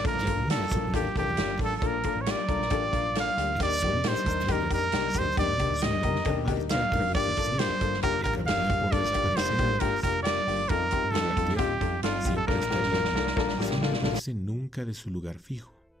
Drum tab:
HH |x-x-x-x-x-x-x-o-|x-x-x-x-x-x-x-x-|x-x-x-x-x-x-x-x-|x-x-x-x-x-x-x-o-|
SD |-o--o-------o---|----o--o----o---|----o--o----o---|----o--o----o---|
BD |o-o---o-o-o---o-|o-o---o-o-o-----|o-o---o-o-o---o-|o-o---o-o-o---o-|

HH |x-x-x-x-x-x-x-x-|x-x-x-x-x-x-x-o-|x-x-x-x-x-x-x-x-|----------------|
SD |----o--o----o---|-o--o-------o---|----o--o----o---|oooooooooooooooo|
BD |o-o---o-o-o---o-|o-o---o-o-o-----|o-o---o-o-o---o-|o-------o-------|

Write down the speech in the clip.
ya muy en su primer cuadrante. El sol y las estrellas seguirían su lenta marcha a través del cielo y acabarían por desaparecer a la vista. Pero la Tierra siempre estaría allí, sin moverse nunca de su lugar fijo,